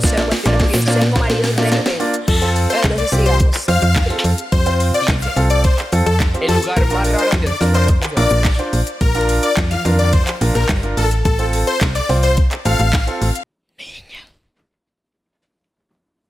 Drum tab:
CC |----------------|x---------------|----------------|----------------|
HH |-xox-xox-xox-xox|xxoxxxoxxxoxxxox|xxoxxxoxxxoxxxox|xxoxxxoxxxoxxxox|
SH |xxxxxxxxxxxxxxxx|xxxxxxxxxxxxxxxx|xxxxxxxxxxxxxxxx|xxxxxxxxxxxxxxxx|
CP |----------------|----x----x--x---|----x----x--x---|----x----x--x---|
SD |oooooooooooooo--|----o-------o---|----o-------o---|----o-------o---|
BD |o---o---o-------|o---o---o---o---|o---o---o---o---|o---o---o---o---|

CC |----------------|----------------|
HH |xxo-xxoxxxoxxxox|xxoxxxoxxxoxxxox|
SH |xxxxxxxxxxxxxxxx|xxxxxxxxxxxxxxxx|
CP |----x----x--x---|----x----x--x---|
SD |----o-------o---|----o-------o---|
BD |o---o---o---o---|o---o---o---o---|